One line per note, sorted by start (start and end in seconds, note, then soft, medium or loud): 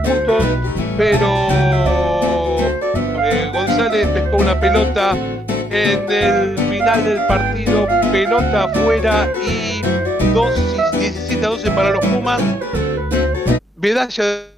0.00 0.26 D2 medium
0.05 0.16 D3 medium
0.05 0.16 A3 medium
0.05 0.16 C4 loud
0.05 0.16 F#4 medium
0.05 0.16 A4 loud
0.05 0.26 C5 medium
0.27 0.41 C4 soft
0.27 0.41 F#4 medium
0.27 0.40 A4 medium
0.27 0.73 B4 medium
0.39 0.68 B1 medium
0.39 0.52 B2 medium
0.39 0.52 G3 loud
0.39 0.52 A3 medium
0.39 0.52 D#4 medium
0.39 0.52 G4 medium
0.39 0.51 B4 loud
0.64 0.77 A3 medium
0.64 0.77 D#4 medium
0.64 0.76 G4 medium
0.75 1.05 A1 medium
0.75 0.98 C#3 medium
0.75 0.98 E3 medium
0.75 0.97 G3 medium
0.75 0.98 A3 medium
0.75 0.98 C#4 medium
0.75 0.98 E4 medium
0.75 0.98 G4 medium
0.75 0.98 A4 medium
0.99 1.15 E5 medium
1.12 1.43 B1 medium
1.12 1.24 C#3 loud
1.12 1.24 E3 medium
1.12 1.23 G3 loud
1.12 1.24 A3 loud
1.12 1.24 C#4 loud
1.12 1.24 E4 loud
1.12 1.24 G4 loud
1.12 1.24 A4 loud
1.12 1.51 A5 medium
1.35 1.49 A3 soft
1.35 1.49 C#4 medium
1.35 1.48 G4 medium
1.48 1.79 C#2 medium
1.48 1.60 C#3 medium
1.48 1.60 E3 medium
1.48 1.60 G3 medium
1.48 1.60 A3 medium
1.48 1.61 C#4 loud
1.48 1.60 E4 medium
1.48 1.61 G4 loud
1.48 1.60 A4 medium
1.48 1.74 G5 medium
1.72 1.85 A3 medium
1.72 1.85 C#4 medium
1.72 1.85 G4 medium
1.72 1.88 E5 medium
1.84 2.72 D2 medium
1.84 2.06 D3 medium
1.84 2.07 A3 medium
1.84 2.07 C4 medium
1.84 2.07 F#4 medium
1.84 2.07 A4 medium
1.84 2.45 D5 medium
2.21 2.33 D3 medium
2.21 2.33 A3 medium
2.21 2.33 C4 medium
2.21 2.33 F#4 loud
2.21 2.33 A4 loud
2.44 2.57 C4 soft
2.44 2.57 F#4 soft
2.44 2.57 A4 medium
2.57 2.68 D3 medium
2.57 2.69 A3 medium
2.57 2.69 C4 medium
2.57 2.69 F#4 medium
2.57 2.69 A4 medium
2.57 2.79 C5 medium
2.81 2.95 C4 soft
2.81 2.95 F#4 medium
2.81 2.94 A4 medium
2.81 2.96 D5 medium
2.94 3.81 G1 medium
2.94 3.16 D3 medium
2.94 3.16 F3 medium
2.94 3.16 B3 medium
2.94 3.16 D4 medium
2.94 3.16 G4 medium
2.94 3.17 E5 medium
3.17 3.33 F5 medium
3.30 3.42 D3 medium
3.30 3.42 F3 medium
3.30 3.42 B3 medium
3.30 3.42 D4 medium
3.30 3.42 G4 medium
3.30 3.52 F#5 medium
3.53 3.66 B3 soft
3.53 3.67 D4 medium
3.53 3.66 G4 medium
3.53 3.68 G5 medium
3.67 3.78 D3 medium
3.67 3.78 F3 medium
3.67 3.78 B3 medium
3.67 3.79 D4 medium
3.67 3.79 G4 loud
3.67 3.89 F5 medium
3.89 4.03 B3 medium
3.89 4.03 D4 soft
3.89 4.03 G4 medium
3.89 4.04 E5 medium
4.02 4.90 D2 medium
4.02 4.24 D3 medium
4.02 4.24 A3 medium
4.02 4.24 C4 medium
4.02 4.24 F#4 medium
4.02 4.25 A4 medium
4.02 4.24 D5 medium
4.25 4.41 C5 medium
4.38 4.50 D3 medium
4.38 4.50 A3 loud
4.38 4.50 C4 medium
4.38 4.50 F#4 loud
4.38 4.50 A4 medium
4.38 4.61 E5 medium
4.61 4.75 C4 soft
4.61 4.75 F#4 medium
4.61 4.75 A4 medium
4.61 4.78 F5 medium
4.75 4.87 D3 medium
4.75 4.87 A3 medium
4.75 4.87 C4 medium
4.75 4.87 F#4 medium
4.75 4.87 A4 loud
4.75 5.49 F#5 medium
4.98 5.11 C4 soft
4.98 5.11 F#4 medium
4.98 5.11 A4 medium
5.11 5.98 A1 medium
5.11 5.33 D3 medium
5.11 5.33 A3 medium
5.11 5.33 C4 medium
5.11 5.33 F#4 medium
5.11 5.33 A4 medium
5.48 5.59 D3 medium
5.48 5.60 A3 medium
5.48 5.60 C4 medium
5.48 5.60 F#4 medium
5.48 5.60 A4 loud
5.71 5.83 C4 soft
5.71 5.83 F#4 medium
5.71 5.84 A4 medium
5.84 5.95 D3 medium
5.84 5.96 A3 medium
5.84 5.96 C4 medium
5.84 5.96 F#4 medium
5.84 5.96 A4 medium
5.84 6.06 D5 medium
6.07 6.21 C4 medium
6.07 6.21 F#4 medium
6.07 6.20 A4 medium
6.07 6.23 F#5 medium
6.21 7.08 G1 medium
6.21 6.42 D3 medium
6.21 6.42 F3 medium
6.21 6.43 B3 medium
6.21 6.43 D4 medium
6.21 6.43 G4 medium
6.21 6.43 F5 medium
6.43 6.59 A4 medium
6.57 6.68 D3 medium
6.57 6.68 F3 medium
6.57 6.68 B3 loud
6.57 6.69 D4 medium
6.57 6.69 G4 medium
6.57 6.79 D5 medium
6.79 6.93 B3 soft
6.79 6.93 D4 soft
6.79 6.93 G4 medium
6.79 6.95 F5 medium
6.93 7.04 D3 medium
6.93 7.05 F3 medium
6.93 7.05 B3 medium
6.93 7.05 D4 medium
6.93 7.05 G4 medium
6.93 7.16 E5 medium
7.15 7.28 B3 medium
7.15 7.29 D4 medium
7.15 7.29 G4 medium
7.15 7.31 F5 medium
7.29 8.16 G#1 medium
7.29 7.50 D3 medium
7.29 7.51 G#3 medium
7.29 7.51 B3 medium
7.29 7.51 F4 medium
7.29 7.51 G#4 medium
7.29 7.52 G5 loud
7.53 7.68 A#4 soft
7.66 7.77 D3 medium
7.66 7.77 G#3 medium
7.66 7.78 B3 medium
7.66 7.78 F4 medium
7.66 7.78 G#4 loud
7.66 7.90 D5 medium
7.88 8.01 B3 soft
7.88 8.01 F4 medium
7.88 8.02 G#4 medium
7.88 8.03 F5 loud
8.02 8.14 D3 medium
8.02 8.13 G#3 loud
8.02 8.14 B3 medium
8.02 8.14 F4 medium
8.02 8.14 G#4 medium
8.02 8.24 E5 medium
8.25 8.39 B3 soft
8.25 8.38 F4 soft
8.25 8.38 G#4 medium
8.25 8.40 F5 medium
8.38 9.25 D2 medium
8.38 8.60 D3 medium
8.38 8.60 A3 medium
8.38 8.60 C4 medium
8.38 8.60 F#4 medium
8.38 8.60 A4 medium
8.38 8.59 F#5 loud
8.60 8.74 E5 medium
8.73 8.86 D3 medium
8.73 8.86 A3 medium
8.73 8.86 C4 medium
8.73 8.86 F#4 loud
8.73 8.87 A4 medium
8.73 8.96 D5 medium
8.97 9.11 C4 medium
8.97 9.11 F#4 medium
8.97 9.11 A4 medium
8.97 9.14 C#5 medium
9.11 9.22 D3 medium
9.11 9.22 A3 medium
9.11 9.23 C4 medium
9.11 9.23 F#4 medium
9.11 9.23 A4 medium
9.11 9.34 C5 medium
9.33 9.48 C4 soft
9.33 9.48 F#4 medium
9.33 9.47 A4 medium
9.33 9.49 B4 medium
9.47 10.05 F#2 medium
9.47 9.69 C3 medium
9.47 9.69 E3 medium
9.47 9.68 F#3 medium
9.47 9.69 A3 medium
9.47 9.68 C4 medium
9.47 9.69 E4 medium
9.47 9.69 F#4 medium
9.47 9.69 A4 medium
9.69 9.85 B4 medium
9.83 9.94 C3 loud
9.83 9.95 E3 medium
9.83 9.94 F#3 medium
9.83 9.95 A3 medium
9.83 9.95 C4 medium
9.83 9.95 E4 medium
9.83 9.95 F#4 medium
9.83 9.95 A4 medium
9.83 10.07 C5 medium
10.05 10.19 A3 medium
10.05 10.19 E4 medium
10.05 10.19 F#4 medium
10.05 10.21 D5 medium
10.19 10.49 B1 medium
10.19 10.31 B2 medium
10.19 10.31 G3 medium
10.19 10.31 A3 medium
10.19 10.31 D#4 medium
10.19 10.31 G4 medium
10.19 10.31 B4 medium
10.19 10.41 D#5 medium
10.42 10.56 A3 soft
10.42 10.56 D#4 medium
10.42 10.55 G4 medium
10.42 10.57 C5 medium
10.55 11.43 E2 medium
10.55 10.78 E3 medium
10.55 10.77 G3 medium
10.55 10.77 B3 medium
10.55 10.78 D4 medium
10.55 10.77 E4 medium
10.55 10.78 G4 medium
10.55 10.78 B4 medium
10.55 10.77 B4 medium
10.78 10.87 E5 loud
10.92 11.04 E3 medium
10.92 11.03 G3 medium
10.92 11.04 B3 medium
10.92 11.04 D4 loud
10.92 11.04 E4 medium
10.92 11.04 G4 medium
10.92 11.04 B4 loud
11.15 11.28 B3 soft
11.15 11.28 D4 medium
11.15 11.28 G4 medium
11.28 11.40 E3 medium
11.28 11.40 G3 medium
11.28 11.40 B3 medium
11.28 11.40 D4 medium
11.28 11.40 E4 medium
11.28 11.40 G4 loud
11.28 11.40 B4 medium
11.52 11.65 B3 medium
11.52 11.65 D4 medium
11.52 11.64 G4 medium
11.65 12.52 A1 medium
11.65 11.86 C#3 medium
11.65 11.87 E3 medium
11.65 11.86 G3 medium
11.65 11.87 A3 medium
11.65 11.87 C#4 medium
11.65 11.86 E4 medium
11.65 11.87 G4 medium
11.65 11.87 A4 medium
11.65 11.87 E5 medium
11.88 12.04 D5 medium
12.02 12.13 C#3 medium
12.02 12.13 E3 loud
12.02 12.13 G3 medium
12.02 12.13 A3 medium
12.02 12.13 C#4 loud
12.02 12.13 E4 loud
12.02 12.13 G4 loud
12.02 12.13 A4 loud
12.02 12.26 C#5 medium
12.24 12.38 A3 soft
12.24 12.38 C#4 medium
12.24 12.37 G4 medium
12.24 12.40 B4 medium
12.38 12.49 C#3 medium
12.38 12.49 E3 medium
12.38 12.49 G3 medium
12.38 12.49 A3 medium
12.38 12.50 C#4 loud
12.38 12.49 E4 medium
12.38 12.50 G4 medium
12.38 12.49 A4 medium
12.38 12.63 C#5 medium
12.61 12.74 A3 soft
12.61 12.74 C#4 medium
12.61 12.74 G4 medium
12.61 12.76 B4 medium
12.73 13.31 D2 loud
12.73 12.96 D3 medium
12.73 12.96 A3 medium
12.73 12.96 C4 medium
12.73 12.96 F#4 medium
12.73 12.96 A4 medium
12.97 13.13 B4 medium
13.11 13.22 D3 medium
13.11 13.22 A3 loud
13.11 13.22 C4 loud
13.11 13.23 F#4 medium
13.11 13.23 A4 loud
13.11 13.35 C5 medium
13.33 13.47 C4 soft
13.33 13.47 F#4 medium
13.33 13.47 A4 medium
13.33 13.49 C#5 medium
13.46 13.59 B1 loud
13.46 13.58 B2 medium
13.46 13.58 G3 medium
13.46 13.58 A3 medium
13.46 13.59 D#4 loud
13.46 13.59 G4 loud
13.46 13.58 B4 loud
13.46 13.59 D#5 medium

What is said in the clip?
puntos, pero eh, González pescó una pelota en el final del partido, pelota afuera y 17 a 12 para los Pumas. Medalla